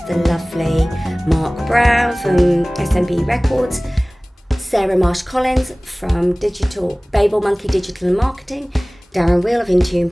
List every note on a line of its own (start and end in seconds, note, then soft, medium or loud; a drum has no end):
0.00 1.56 E3 medium
0.00 1.56 G#3 medium
0.00 1.56 B3 medium
0.00 1.56 F#4 medium
0.00 0.49 E5 medium
0.12 0.23 F#2 medium
0.12 0.30 G#3 medium
0.12 0.30 E4 medium
0.12 0.30 F#4 medium
0.12 0.30 B4 medium
0.12 closed hi-hat medium
0.12 shaker medium
0.25 0.48 F#2 medium
0.25 kick loud
0.25 snare loud
0.25 clap medium
0.25 shaker medium
0.38 closed hi-hat medium
0.38 shaker medium
0.52 0.93 G#3 medium
0.52 0.93 E4 medium
0.52 0.94 F#4 medium
0.52 0.94 B4 medium
0.52 0.82 E5 loud
0.52 closed hi-hat medium
0.65 0.76 C#2 loud
0.65 closed hi-hat medium
0.65 shaker medium
0.79 1.08 G#5 loud
0.79 kick loud
0.79 closed hi-hat medium
0.79 shaker medium
0.90 1.03 F#1 medium
0.90 closed hi-hat medium
0.90 shaker medium
1.05 1.27 F#2 loud
1.05 1.59 F#5 loud
1.05 closed hi-hat medium
1.19 closed hi-hat medium
1.19 shaker medium
1.31 1.54 C#2 medium
1.31 kick loud
1.31 snare loud
1.31 clap medium
1.31 shaker medium
1.45 1.58 G#3 medium
1.45 1.57 E4 medium
1.45 1.58 F#4 medium
1.45 1.59 B4 medium
1.45 closed hi-hat medium
1.45 shaker medium
1.58 1.81 D2 loud
1.58 3.95 D3 medium
1.58 2.11 G3 medium
1.58 3.95 G3 medium
1.58 3.95 C4 medium
1.58 2.11 D4 medium
1.58 3.95 E4 medium
1.58 2.11 E4 medium
1.58 2.12 C5 medium
1.58 3.41 G5 loud
1.58 open hi-hat medium
1.58 shaker medium
1.71 closed hi-hat medium
1.71 shaker soft
1.84 2.07 D2 loud
1.84 kick loud
1.84 closed hi-hat loud
1.84 shaker loud
1.98 closed hi-hat medium
1.98 shaker medium
2.11 closed hi-hat medium
2.11 shaker medium
2.24 2.36 D3 medium
2.24 2.42 G3 medium
2.24 2.42 D4 medium
2.24 2.42 E4 medium
2.24 2.43 A4 medium
2.24 closed hi-hat medium
2.24 shaker medium
2.38 2.60 D3 loud
2.38 kick loud
2.38 snare loud
2.38 clap medium
2.38 shaker medium
2.50 closed hi-hat soft
2.50 shaker medium
2.64 3.05 G3 loud
2.64 3.06 D4 medium
2.64 3.06 E4 medium
2.64 3.06 C5 loud
2.64 closed hi-hat medium
2.64 shaker medium
2.77 2.89 D2 loud
2.77 closed hi-hat medium
2.77 shaker medium
2.91 3.02 A2 loud
2.91 kick loud
2.91 closed hi-hat medium
2.91 shaker medium
3.03 closed hi-hat medium
3.03 shaker medium
3.18 3.29 D2 loud
3.18 3.42 B5 medium
3.18 closed hi-hat medium
3.18 shaker medium
3.31 3.42 C2 medium
3.31 closed hi-hat medium
3.31 shaker medium
3.44 3.55 A1 medium
3.44 3.69 A5 medium
3.44 kick loud
3.44 snare loud
3.44 clap medium
3.44 shaker medium
3.57 3.75 G3 medium
3.57 3.75 D4 medium
3.57 3.75 E4 medium
3.57 3.75 F#4 loud
3.57 closed hi-hat medium
3.57 shaker medium
3.71 3.82 E1 medium
3.71 3.95 E5 medium
3.71 open hi-hat medium
3.71 shaker medium
3.84 3.95 F#1 medium
3.84 closed hi-hat medium
3.84 shaker soft
3.97 kick loud
3.97 closed hi-hat loud
4.10 closed hi-hat medium
4.24 closed hi-hat medium
4.38 closed hi-hat soft
4.51 kick loud
4.51 snare loud
4.51 clap medium
4.64 closed hi-hat soft
4.78 closed hi-hat medium
4.91 closed hi-hat soft
5.03 kick medium
5.03 closed hi-hat medium
5.17 closed hi-hat medium
5.30 closed hi-hat medium
5.44 closed hi-hat medium
5.56 kick loud
5.56 snare loud
5.56 clap medium
5.70 closed hi-hat medium
5.83 closed hi-hat medium
5.96 closed hi-hat medium
6.09 kick loud
6.09 closed hi-hat loud
6.22 closed hi-hat medium
6.36 closed hi-hat medium
6.49 closed hi-hat soft
6.63 kick loud
6.63 snare loud
6.63 clap medium
6.77 closed hi-hat soft
6.90 closed hi-hat medium
7.03 closed hi-hat medium
7.16 kick medium
7.16 closed hi-hat medium
7.30 closed hi-hat medium
7.43 closed hi-hat medium
7.56 closed hi-hat medium
7.69 kick loud
7.69 snare loud
7.69 clap medium
7.83 closed hi-hat soft
7.96 closed hi-hat medium
8.08 closed hi-hat medium
8.22 kick loud
8.22 closed hi-hat loud
8.35 closed hi-hat medium
8.48 closed hi-hat medium
8.62 closed hi-hat soft
8.75 kick loud
8.75 snare loud
8.75 clap medium
8.89 closed hi-hat soft
9.02 closed hi-hat medium
9.15 closed hi-hat soft
9.28 kick medium
9.28 closed hi-hat medium
9.41 closed hi-hat medium
9.54 closed hi-hat medium
9.68 closed hi-hat soft
9.81 kick loud
9.81 snare loud
9.81 clap medium
9.94 closed hi-hat medium